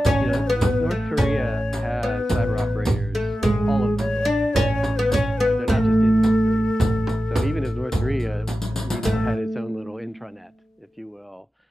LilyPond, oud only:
\new Staff \with { instrumentName = "Oud" } { \time 4/4 \tempo 4 = 107 cis'8. b8. a8 cis'4. b8~ | b4 r8 a8 gis4. d'8 | cis'8. b16 cis'8 b8 a2~ | a2. r4 |
a8 r2. r8 | }